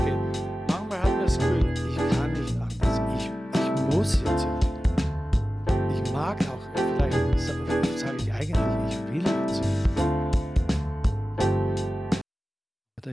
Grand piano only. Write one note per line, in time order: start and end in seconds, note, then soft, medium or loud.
0.00 0.97 F3 loud
0.00 0.97 A3 medium
0.00 0.98 C4 medium
0.00 0.98 G4 loud
1.03 1.40 F3 loud
1.03 1.40 A3 medium
1.03 1.40 C4 medium
1.03 1.41 G4 loud
1.39 1.92 E3 loud
1.39 1.93 B3 medium
1.39 1.93 D4 medium
1.39 1.94 G#4 loud
1.96 2.43 E3 loud
1.96 2.43 B3 medium
1.96 2.44 D4 medium
1.96 2.44 G#4 loud
2.81 3.49 C3 medium
2.81 3.50 G3 medium
2.81 3.50 A3 medium
2.81 3.51 E4 loud
3.53 4.25 C3 medium
3.53 4.26 G3 medium
3.53 4.24 A3 medium
3.53 4.27 E4 loud
4.25 5.60 D3 medium
4.25 5.60 A3 medium
4.25 5.61 C4 medium
4.25 5.61 F4 loud
5.67 6.68 F3 medium
5.67 6.69 A3 medium
5.67 6.69 C4 medium
5.67 6.70 G4 medium
6.75 7.11 F3 loud
6.75 7.11 A3 medium
6.75 7.12 C4 medium
6.75 7.12 G4 loud
7.10 7.64 E3 loud
7.10 7.64 B3 medium
7.10 7.65 D4 medium
7.10 7.65 G#4 loud
7.67 8.14 E3 loud
7.67 8.15 B3 medium
7.67 8.15 D4 medium
7.67 8.16 G#4 loud
8.53 9.21 C3 medium
8.53 9.21 G3 medium
8.53 9.22 A3 medium
8.53 9.22 E4 loud
9.25 9.97 C3 medium
9.25 9.97 G3 medium
9.25 9.96 A3 medium
9.25 9.98 E4 loud
9.96 11.31 D3 medium
9.96 11.32 A3 medium
9.96 11.32 C4 medium
9.96 11.33 F4 loud
11.38 12.21 F3 loud
11.38 12.21 A3 medium
11.38 12.21 C4 medium
11.38 12.21 G4 medium